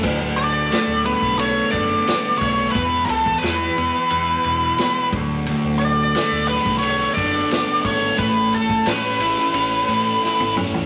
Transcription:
<<
  \new Staff \with { instrumentName = "Lead electric guitar" } { \time 4/4 \key d \lydian \tempo 4 = 88 r8 d''4 b'8 cis''8 d''4 cis''8 | b'8 a'8 b'2~ b'8 r8 | r8 d''4 b'8 cis''8 d''4 cis''8 | b'8 a'8 b'2~ b'8 r8 | }
  \new Staff \with { instrumentName = "Transistor combo organ" } { \time 4/4 \key d \lydian << { b'1~ | b'2.~ b'8 a'8~ | a'1 | gis''1 | } \\ { a'1 | e'2.~ e'8 d'8~ | d'1 | cis'1 | } >> }
  \new Staff \with { instrumentName = "Transistor combo organ" } { \time 4/4 \key d \lydian << { d'1 | b1~ | b1 | a1 | } \\ { fis1~ | fis1~ | fis1 | e1 | } >> }
  \new Staff \with { instrumentName = "Overdriven electric guitar" } { \time 4/4 \key d \lydian d,4 a8 b8 a8 d8 b8 a8 | e,4 e8 b8 e8 b,8 b8 d,8 | d,4 a8 b8 a8 d8 b8 a8 | a,4 cis'8 e'8 cis'8 a8 e'8 cis'8 | }
  \new Staff \with { instrumentName = "Picked electric bass" } { \clef bass \time 4/4 \key d \lydian d,,16 d,,4 d,,8 b,,8. fis,,8 r8 b,,8 | e,,8 cis,8 e,8 e,,16 r16 e,,8 e,,8 r8 d,,8~ | d,,16 d,,4 d,,8 b,,8. fis,,8 r8 gis,,8 | a,,8 gis,,8 a,8 a,,16 r16 a,,8 a,8 r16 gis,,16 fis,,16 e,,16 | }
  \new DrumStaff \with { instrumentName = "Drums" } \drummode { \time 4/4 <cymc bd>8 cymr8 <cymr sn>8 cymr16 bd16 cymr8 <bd cymr>8 <cymr sn>8 <bd cymr>8 | <bd cymr>8 cymr16 bd16 <cymr sn>8 cymr8 cymr8 cymr8 <cymr sn>8 <bd cymr>8 | cymr8 cymr8 <cymr sn>8 cymr16 bd16 cymr8 <bd cymr>8 <cymr sn>8 <bd cymr>8 | <bd cymr>8 cymr16 bd16 <cymr sn>8 cymr16 sn16 cymr8 cymr8 sn16 tommh16 toml16 tomfh16 | }
>>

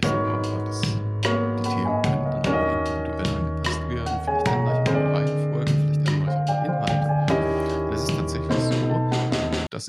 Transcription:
<<
  \new Staff \with { instrumentName = "Grand piano" } { \time 6/8 \key gis \minor \tempo 4. = 50 << { r2 <fis'' b''>16 <dis'' gis''>16 <cis'' fis''>16 <ais' dis''>16~ | <ais' dis''>16 r4. r16 fis''16 <gis' cis'' gis''>16 <cis'' fis'' ais''>16 <ais' dis''>16~ | <ais' dis''>16 r4. <bis' eis''>16 <d'' g''>16 <bis' eis''>16 <d'' g''>16 <d'' gis''>16~ | <d'' gis''>16 r4. r16 a''16 fis''16 dis''8 | } \\ { <b fis' ais' cis''>4 r8 <ais b fis' ais' cis''>4 r8 | <cis' fis' ais' d'' dis''>4 r2 | <bis gis' ais' bis' d''>4 r2 | <cis' e' g' dis''>4 r8 <b dis' a' c''>4 r8 | } >> }
  \new Staff \with { instrumentName = "Grand piano" } { \clef bass \time 6/8 \key gis \minor gis,4. r4. | dis4. r4. | d4. r4. | dis4. b,4. | }
  \new Staff \with { instrumentName = "Fingered electric bass" } { \clef bass \time 6/8 \key gis \minor gis,,4 gis,,4. cis,8 | dis,4 dis,4. b,,8 | d,4 d,4. d,8 | dis,4 dis,8 b,,4 dis,8 | }
  \new DrumStaff \with { instrumentName = "Drums" } \drummode { \time 6/8 <hh bd>8 hh8 <hh bd>8 <hh ss>8 hh8 <hh bd>8 | <hh bd>8 hh8 <hh bd ss>8 <hh ss>8 hh8 <hh bd>8 | <hh bd>8 hh8 <hh bd>8 <hh ss>8 hh8 <hh bd>8 | <hh bd>8 hh8 <hh bd>8 sn16 sn8 sn16 sn16 sn16 | }
>>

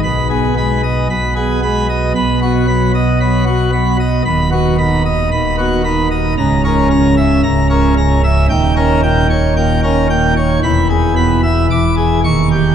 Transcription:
<<
  \new Staff \with { instrumentName = "Pipe organ" } { \time 4/4 \key b \major \tempo 4 = 113 b''8 gis'8 b''8 dis''8 b''8 gis'8 b''8 dis''8 | b''8 fis'8 b''8 dis''8 b''8 fis'8 b''8 dis''8 | b''8 fis'8 b''8 dis''8 b''8 fis'8 b''8 dis''8 | ais''8 ais'8 ais''8 e''8 ais''8 ais'8 ais''8 e''8 |
g''8 ais'8 g''8 cis''8 g''8 ais'8 g''8 cis''8 | b''8 gis'8 b''8 e''8 d'''8 gis'8 cis'''8 g'8 | }
  \new Staff \with { instrumentName = "Pipe organ" } { \clef bass \time 4/4 \key b \major << { b,8 b8 gis8 r8 b,8 b8 gis8 r8 | b,8 b8 fis8 r8 fis8 b8 fis8 r8 | dis,8 b8 dis8 r8 dis,8 b8 dis8 r8 | cis,8 cis'8 cis8 r8 cis,8 cis'8 cis8 r8 |
dis,8 cis'8 ais,8 r8 ais,8 cis'8 ais,8 r8 | e,4 b,8 r8 e,4 dis,4 | } \\ { b,,2 b,,2 | b,,1 | dis,,2 dis,,2 | cis,,2 cis,,2 |
dis,,1 | e,,2 e,,4 dis,,4 | } >> }
>>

